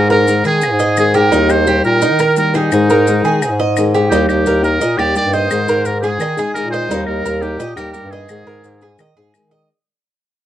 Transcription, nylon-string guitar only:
0.10 0.26 G#3 medium
0.10 0.27 D#4 medium
0.10 0.27 G#4 medium
0.27 0.61 D#3 medium
0.27 0.61 G#3 medium
0.27 0.60 D#4 medium
0.27 0.61 G#4 medium
0.62 muted nylon-string guitar stroke medium
0.97 1.14 D#3 soft
0.97 1.14 G#3 medium
0.97 1.14 D#4 medium
0.97 1.13 G#4 medium
1.14 1.32 G#3 medium
1.14 1.31 D#4 medium
1.14 1.31 G#4 medium
1.31 1.48 D#3 medium
1.31 1.49 G3 medium
1.31 1.49 A#3 medium
1.31 1.48 D#4 medium
1.31 1.47 G4 medium
1.48 1.66 G3 medium
1.48 1.66 A#3 medium
1.48 1.66 D#4 medium
1.48 1.66 G4 medium
1.67 2.00 G3 soft
1.67 2.01 A#3 medium
1.67 2.00 D#4 medium
1.67 2.01 G4 medium
2.02 muted nylon-string guitar stroke medium
2.37 2.53 G3 medium
2.37 2.54 A#3 medium
2.37 2.53 D#4 medium
2.37 2.53 G4 medium
2.54 2.71 G3 medium
2.54 2.71 A#3 medium
2.54 2.71 D#4 medium
2.54 2.71 G4 medium
2.72 2.88 D#3 medium
2.72 2.89 G#3 medium
2.72 2.89 D#4 medium
2.72 2.89 G#4 medium
2.90 3.07 G#3 medium
2.90 3.07 D#4 medium
2.90 3.06 G#4 medium
3.07 3.41 D#3 soft
3.07 3.41 G#3 medium
3.07 3.42 D#4 soft
3.07 3.42 G#4 medium
3.42 muted nylon-string guitar stroke medium
3.77 3.93 D#3 medium
3.77 3.94 G#3 medium
3.77 3.93 D#4 medium
3.77 3.93 G#4 medium
3.95 4.11 G#3 medium
3.95 4.11 D#4 medium
3.95 4.11 G#4 medium
4.11 4.63 D#3 medium
4.11 4.63 G3 medium
4.11 4.63 A#3 medium
4.11 4.62 D#4 medium
4.11 4.61 G4 medium
4.62 4.79 G3 medium
4.62 4.79 A#3 medium
4.62 4.79 D#4 medium
4.62 4.79 G4 medium
4.80 muted nylon-string guitar stroke medium
4.97 5.14 G3 medium
4.97 5.14 A#3 medium
4.97 5.15 D#4 medium
4.97 5.14 G4 medium
5.15 5.49 G3 soft
5.15 5.50 A#3 medium
5.15 5.49 D#4 medium
5.15 5.50 G4 medium
5.49 6.02 D#3 medium
5.49 6.02 G#3 medium
5.49 6.03 D#4 medium
5.49 6.02 G#4 medium
6.03 6.20 G#3 medium
6.03 6.20 D#4 medium
6.03 6.20 G#4 medium
6.21 muted nylon-string guitar stroke medium
6.37 6.54 G#3 medium
6.37 6.54 D#4 medium
6.37 6.54 G#4 medium
6.54 6.87 D#3 soft
6.54 6.89 G#3 medium
6.54 6.89 D#4 medium
6.54 6.90 G#4 medium
6.89 7.41 D#3 medium
6.89 7.41 G3 medium
6.89 7.43 A#3 medium
6.89 7.42 D#4 medium
6.89 7.41 G4 medium
7.42 7.59 G3 medium
7.42 7.59 A#3 medium
7.42 7.59 D#4 medium
7.42 7.59 G4 medium
7.60 muted nylon-string guitar stroke medium
7.76 7.93 G3 medium
7.76 7.93 A#3 medium
7.76 7.94 D#4 medium
7.76 7.93 G4 medium
7.94 8.29 G3 medium
7.94 8.29 A#3 medium
7.94 8.29 D#4 medium
7.94 8.29 G4 medium
8.29 8.81 D#3 medium
8.29 8.81 G#3 medium
8.29 8.81 D#4 medium
8.29 8.80 G#4 medium
8.82 8.99 G#3 medium
8.82 8.99 D#4 medium
8.82 8.99 G#4 medium
9.00 muted nylon-string guitar stroke medium
9.17 9.33 G#3 medium
9.17 9.34 D#4 medium
9.17 9.34 G#4 medium
9.34 9.68 D#3 medium
9.34 9.68 G#3 medium
9.34 9.69 D#4 medium
9.34 9.69 G#4 medium

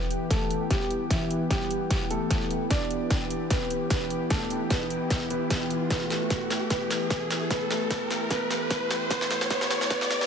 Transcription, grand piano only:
0.00 0.23 B3 medium
0.00 0.23 B4 loud
0.31 0.60 A3 medium
0.31 0.60 A4 medium
0.70 1.00 G3 medium
0.70 1.00 G4 medium
1.11 1.40 E3 medium
1.11 1.40 E4 medium
1.51 2.03 G3 medium
1.51 2.03 G4 medium
2.11 2.63 A3 medium
2.11 2.63 A4 loud
2.71 3.43 D4 medium
2.71 3.43 D5 loud
3.51 3.80 B3 medium
3.51 3.80 B4 medium
3.91 4.20 B3 medium
3.91 4.20 B4 medium
4.31 4.60 A3 medium
4.31 4.60 A4 medium
4.71 5.23 B3 medium
4.71 5.23 B4 medium
5.30 5.83 B3 medium
5.30 5.83 B4 medium
5.91 6.63 B3 medium
5.91 6.63 B4 medium
6.70 7.43 B3 medium
6.70 7.43 B4 medium
7.51 8.23 B3 medium
7.51 8.23 B4 medium
8.31 9.03 B3 medium
8.31 9.03 B4 loud
9.11 9.49 B3 medium
9.11 9.49 B4 medium
9.51 9.89 B3 medium
9.51 9.89 B4 loud
9.91 10.26 B3 medium
9.91 10.26 B4 loud

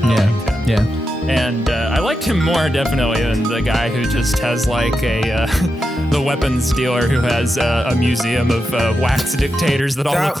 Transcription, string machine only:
0.00 0.75 F3 medium
0.00 0.75 G#3 medium
0.00 0.75 C4 medium
0.00 3.11 G5 medium
0.78 5.49 D#3 medium
0.78 3.13 G3 medium
0.78 3.13 A#3 medium
3.15 5.50 C3 medium
3.15 5.50 G#3 medium
3.15 5.50 D#4 medium
5.52 7.88 D#3 medium
5.52 7.88 G3 medium
5.52 7.88 A#3 medium
5.52 9.81 G5 medium
7.90 9.81 F3 medium
7.90 9.81 G#3 medium
7.90 9.81 C4 medium

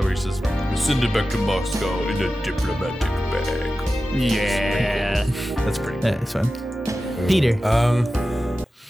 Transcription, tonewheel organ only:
0.00 0.45 G3 medium
0.00 0.45 B3 medium
0.00 0.44 F4 medium
0.00 0.45 G#4 medium
0.44 2.97 D#3 medium
0.44 2.97 A#3 medium
0.44 2.97 C4 medium
0.44 2.97 D5 medium
3.02 5.55 F3 medium
3.02 5.55 A#3 medium
3.02 5.55 D#4 medium
3.02 3.08 F4 medium
3.09 5.58 G4 medium
5.59 6.16 D3 soft
5.59 6.16 G3 soft
5.59 6.16 C4 medium
6.43 7.54 C4 medium
7.51 7.73 A#3 medium
7.73 8.64 D4 medium
8.15 8.64 F3 medium
8.15 8.64 G#3 soft
8.15 8.64 B3 medium

